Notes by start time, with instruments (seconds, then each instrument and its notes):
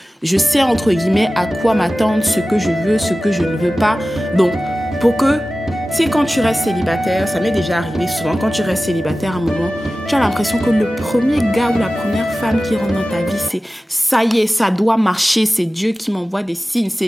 0.37 pipe organ D2 A2, recorder D5, frame drum
0.75 frame drum
0.95 recorder E5
1.13 recorder F#5, frame drum
1.32 recorder E5
1.51 recorder D5, frame drum
1.70 recorder B4
1.89 recorder C5, frame drum
2.09 recorder D5
2.27 recorder E5, frame drum
2.47 recorder F#5
2.64 recorder E5, frame drum
2.84 recorder D5
3.02 recorder E5, frame drum
3.21 recorder D5
3.40 recorder B4, frame drum
3.59 recorder C5
3.78 recorder D5, frame drum
3.97 recorder C5
4.16 recorder D5, frame drum
4.36 recorder E5, frame drum
4.54 recorder F#5, frame drum
4.73 frame drum
4.91 pipe organ D2 A2, recorder D5, frame drum
5.29 frame drum
5.51 recorder E5
5.67 recorder F#5, frame drum
5.89 recorder E5
6.06 recorder D5, frame drum
6.28 recorder E5
6.43 recorder F#5, frame drum
6.66 recorder G5
6.77 recorder G5
6.82 recorder F#5, frame drum
7.19 recorder D5, frame drum
7.57 frame drum
7.95 recorder F#5, frame drum
8.17 recorder E5
8.33 recorder D5, frame drum
8.71 frame drum
8.90 frame drum
9.09 frame drum
9.29 frame drum
9.47 pipe organ D2 A2, recorder D5, fiddle D5, frame drum
9.57 fiddle C5
9.62 fiddle D5
9.85 frame drum
10.06 recorder E5
10.23 fiddle F#5, recorder F#5, frame drum
10.43 fiddle E5, recorder E5
10.60 recorder D5, fiddle D5, frame drum
10.82 recorder B4, fiddle B4
10.99 fiddle C5, recorder C5, frame drum
11.18 fiddle D5, recorder D5
11.37 fiddle E5, recorder E5, frame drum
11.56 fiddle F#5, recorder F#5
11.75 fiddle E5, recorder E5, frame drum
11.96 recorder D5
12.13 fiddle E5, recorder E5, frame drum
12.34 fiddle D5, recorder D5
12.51 fiddle B4, recorder B4, frame drum
12.72 recorder C5, fiddle C5
12.89 fiddle D5, recorder D5, frame drum
13.08 fiddle C5, recorder C5, frame drum
13.27 fiddle D5, recorder D5, frame drum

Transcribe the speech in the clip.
je sais, entre guillemets, à quoi m'attendre, ce que je veux, ce que je ne veux pas. Donc, pour que sais, quand tu restes célibataire, ça m'est déjà arrivé souvent, quand tu restes célibataire à un moment, tu as l'impression que le premier gars ou la première femme qui rentre dans ta vie, c'est ça y est, ça doit marcher, c'est Dieu qui m'envoie des signes, c'est